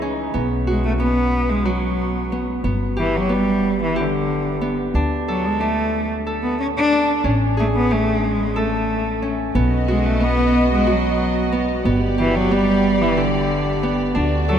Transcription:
0.00 0.31 C#2 medium
0.00 0.31 C#3 medium
0.00 0.32 E3 medium
0.00 2.92 C#4 medium
0.00 0.32 D#4 medium
0.00 1.31 G#4 medium
0.34 2.60 B1 medium
0.34 0.99 B3 medium
0.67 0.84 G#3 medium
0.67 1.65 F#4 medium
0.85 0.92 A3 medium
1.00 2.32 B3 medium
1.00 1.51 B3 medium
1.49 1.68 G#3 medium
1.65 2.40 F#3 medium
1.65 3.03 F#4 medium
2.32 2.64 B3 medium
2.64 4.90 G1 medium
2.64 3.29 B3 medium
2.97 3.18 E3 medium
2.97 3.95 G4 medium
3.16 3.34 F#3 medium
3.29 3.81 G3 medium
3.29 4.61 B3 medium
3.83 4.02 E3 medium
3.96 6.31 G4 medium
4.01 4.72 D3 medium
4.61 7.72 B3 medium
4.94 7.20 D2 medium
4.94 5.60 D4 medium
5.28 5.47 F#3 medium
5.28 6.26 A4 medium
5.46 5.61 G#3 medium
5.60 6.09 A3 medium
5.60 6.92 D4 medium
6.27 7.63 A4 medium
6.43 6.58 B3 medium
6.59 6.67 C#4 medium
6.77 7.22 D4 medium
6.92 7.30 D4 medium
7.24 9.50 A1 medium
7.24 7.90 C#4 medium
7.57 7.67 A3 medium
7.57 8.62 G#4 medium
7.76 7.93 B3 medium
7.91 8.26 A3 medium
7.91 9.22 C#4 medium
8.24 8.59 G#3 medium
8.56 9.31 A3 medium
8.56 10.76 A4 medium
9.22 12.12 C#4 medium
9.54 11.81 B1 medium
9.54 11.82 B3 medium
9.54 10.20 B3 medium
9.54 11.83 F#4 medium
9.54 11.83 D#5 medium
9.88 10.08 G#3 medium
9.88 10.87 F#4 medium
10.06 10.25 A3 medium
10.20 11.52 B3 medium
10.20 10.71 B3 medium
10.73 10.93 G#3 medium
10.87 12.24 F#4 medium
10.92 11.63 F#3 medium
11.52 11.85 B3 medium
11.83 14.12 G1 medium
11.83 14.12 B3 medium
11.83 12.51 B3 medium
11.83 14.12 G4 medium
11.83 14.13 D5 medium
12.18 12.37 E3 medium
12.18 13.16 G4 medium
12.35 12.53 F#3 medium
12.51 13.03 G3 medium
12.51 13.83 B3 medium
13.01 13.19 E3 medium
13.17 13.91 D3 medium
13.17 14.59 G4 medium
13.83 14.59 B3 medium
14.15 14.59 D2 medium
14.15 14.59 A3 medium
14.15 14.59 D4 medium
14.15 14.59 F#4 medium
14.15 14.59 D5 medium
14.49 14.59 F#3 medium
14.49 14.59 A4 medium

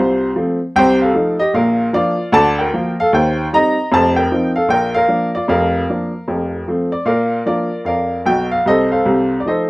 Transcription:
0.00 0.29 C2 medium
0.00 0.29 C3 medium
0.00 0.34 F4 soft
0.00 0.30 C5 medium
0.36 0.57 F3 medium
0.36 0.57 A3 soft
0.36 0.58 C4 soft
0.76 1.09 C2 medium
0.76 1.09 C3 medium
0.76 1.00 C5 loud
0.76 0.96 G5 loud
1.02 1.38 A4 medium
1.02 1.34 F5 medium
1.14 1.35 F3 soft
1.14 1.36 A3 soft
1.14 1.37 D#4 soft
1.39 1.53 G4 medium
1.39 1.52 D#5 medium
1.54 1.87 A#1 medium
1.54 1.87 A#2 medium
1.54 1.92 A#4 medium
1.54 1.88 F5 medium
1.93 2.15 F3 medium
1.93 2.16 A#3 soft
1.93 2.16 D4 soft
1.93 2.31 F4 medium
1.93 2.27 D5 loud
2.32 2.66 D2 medium
2.32 2.66 D3 medium
2.32 2.57 D5 medium
2.32 2.54 A5 loud
2.59 2.96 A#4 medium
2.59 2.92 G5 medium
2.73 2.95 F3 medium
2.73 2.95 A#3 medium
2.73 2.95 F4 medium
3.00 3.13 A4 medium
3.00 3.11 F5 medium
3.13 3.46 D#2 medium
3.13 3.46 D#3 medium
3.13 3.50 C5 medium
3.13 3.47 G5 medium
3.53 3.74 G3 soft
3.53 3.75 C4 soft
3.53 3.75 D#4 medium
3.53 3.90 D#5 medium
3.53 3.87 A#5 loud
3.92 4.25 F1 medium
3.92 4.25 F2 medium
3.92 4.16 C5 medium
3.92 4.14 A5 loud
4.16 4.54 A#4 medium
4.16 4.50 G5 medium
4.32 4.53 F3 soft
4.32 4.53 C4 medium
4.32 4.53 D#4 soft
4.56 4.70 A4 medium
4.56 4.68 F5 medium
4.68 5.03 A#1 medium
4.68 5.03 A#2 medium
4.68 4.94 A#4 medium
4.68 4.91 G5 loud
4.94 5.32 A#4 medium
4.94 5.28 F5 loud
5.08 5.30 F3 soft
5.08 5.30 A#3 soft
5.08 5.31 D4 medium
5.35 5.49 F4 medium
5.35 5.47 D5 medium
5.48 5.82 F1 medium
5.48 5.83 F2 medium
5.48 6.64 A#4 medium
5.48 6.50 F5 medium
5.89 6.11 F3 soft
5.89 6.11 A#3 soft
5.89 6.11 D4 soft
6.28 6.62 F1 medium
6.28 6.61 F2 medium
6.68 6.89 F3 soft
6.68 6.90 A3 soft
6.68 6.90 C4 soft
6.92 7.05 D5 medium
7.05 7.40 A#2 medium
7.05 7.44 A#4 medium
7.05 7.44 D5 medium
7.05 7.40 F5 medium
7.46 7.68 F3 soft
7.46 7.68 A#3 soft
7.46 7.68 D4 soft
7.46 7.84 F4 medium
7.46 7.84 A#4 medium
7.46 7.80 D5 medium
7.85 8.19 F2 soft
7.85 8.24 A#4 medium
7.85 8.24 D5 medium
7.85 8.20 F5 medium
8.26 8.57 B1 medium
8.26 8.57 B2 medium
8.26 8.47 G5 medium
8.52 8.64 F5 medium
8.66 8.97 C2 medium
8.66 8.97 C3 medium
8.66 8.90 A4 medium
8.66 8.90 C5 medium
8.66 8.88 D#5 medium
8.92 9.37 A4 medium
8.92 9.37 C5 medium
8.92 9.33 F5 medium
9.05 9.37 C2 medium
9.05 9.37 C3 medium
9.40 9.45 D5 medium
9.46 9.67 F3 soft
9.46 9.67 A3 soft
9.46 9.67 D#4 soft
9.46 9.70 A4 medium
9.46 9.70 C5 medium
9.46 9.70 D#5 medium

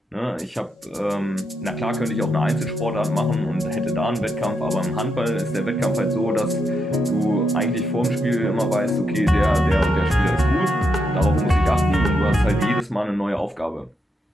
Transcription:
0.37 4.78 D#3 medium
0.37 4.78 A#3 medium
0.37 4.78 F#4 medium
0.37 9.23 C#5 medium
0.37 cabasa soft
0.55 cabasa soft
0.82 cabasa medium
0.95 cabasa soft
1.10 cabasa soft
1.38 cabasa medium
1.50 cabasa soft
1.66 cabasa soft
1.94 cabasa medium
2.06 cabasa medium
2.22 cabasa soft
2.49 cabasa medium
2.61 cabasa soft
2.77 cabasa soft
3.04 cabasa medium
3.17 cabasa medium
3.33 cabasa soft
3.60 cabasa medium
3.72 cabasa medium
3.88 cabasa soft
4.16 cabasa medium
4.28 cabasa medium
4.43 cabasa soft
4.71 cabasa medium
4.83 9.23 F3 medium
4.83 9.23 B3 medium
4.83 9.23 G#4 medium
4.83 cabasa medium
4.99 cabasa soft
5.27 cabasa medium
5.39 cabasa medium
5.55 cabasa soft
5.79 6.88 C#3 medium
5.79 6.88 B3 medium
5.79 6.89 D#4 medium
5.79 6.90 F4 medium
5.79 cabasa medium
5.84 6.90 C#5 medium
5.95 cabasa medium
6.10 cabasa soft
6.38 cabasa medium
6.50 cabasa medium
6.66 cabasa soft
6.91 7.08 C#3 medium
6.91 7.08 B3 medium
6.91 7.09 D#4 medium
6.91 7.09 F4 medium
6.91 7.09 D#5 loud
6.91 cabasa medium
7.06 cabasa medium
7.21 cabasa soft
7.49 cabasa medium
7.61 cabasa medium
7.77 cabasa soft
8.02 8.40 C#3 medium
8.02 8.40 B3 medium
8.02 8.41 D#4 medium
8.02 8.41 F4 medium
8.02 8.41 C#5 medium
8.02 cabasa medium
8.17 cabasa medium
8.32 cabasa soft
8.43 8.55 C#3 medium
8.43 8.55 B3 medium
8.43 8.56 D#4 medium
8.43 8.56 F4 medium
8.43 8.56 C#5 medium
8.58 8.75 C#3 medium
8.58 8.75 B3 medium
8.58 8.75 D#4 medium
8.58 8.75 F4 medium
8.58 8.76 C#5 medium
8.58 cabasa medium
8.72 cabasa medium
8.86 9.25 C#3 medium
8.86 9.25 B3 medium
8.86 9.25 D#4 medium
8.86 9.26 F4 medium
8.86 9.26 C#5 medium
8.86 cabasa soft
9.16 cabasa medium
9.27 10.07 D#2 medium
9.27 12.80 C#3 medium
9.27 12.80 F#3 medium
9.27 12.80 A#3 medium
9.27 12.80 D#4 medium
9.27 9.68 F#4 medium
9.27 kick loud
9.27 cabasa soft
9.43 cabasa soft
9.55 cabasa medium
9.70 10.08 A#4 loud
9.70 kick medium
9.70 cabasa soft
9.82 cross-stick loud
9.82 cabasa soft
10.10 10.34 A#1 medium
10.10 10.39 G#4 medium
10.10 kick medium
10.10 cabasa medium
10.24 11.32 D#3 medium
10.24 11.33 A#3 medium
10.24 11.34 F#4 medium
10.24 11.33 F5 medium
10.24 cabasa soft
10.29 11.35 C#5 medium
10.38 10.51 C#2 medium
10.38 11.18 F#4 medium
10.38 cabasa soft
10.67 cabasa medium
10.81 kick medium
10.81 cabasa soft
10.94 cross-stick loud
10.94 cabasa soft
11.21 11.34 D#2 medium
11.21 cabasa medium
11.35 11.52 D#3 medium
11.35 11.53 A#3 medium
11.35 11.53 F4 medium
11.35 11.53 F#4 medium
11.35 11.53 D#5 loud
11.35 cabasa soft
11.49 12.29 D#2 medium
11.49 11.95 F#4 medium
11.49 kick loud
11.49 cabasa soft
11.66 cabasa soft
11.78 cabasa medium
11.93 12.34 A#4 medium
11.93 kick medium
11.93 cabasa soft
12.05 cross-stick medium
12.05 cabasa soft
12.32 12.56 A#1 medium
12.32 12.41 G#4 medium
12.32 kick loud
12.32 cabasa medium
12.46 12.80 D#3 medium
12.46 12.80 A#3 medium
12.46 12.80 F4 medium
12.46 12.80 F#4 medium
12.46 12.80 C#5 medium
12.46 cabasa soft
12.61 12.80 F#4 medium
12.61 cabasa soft

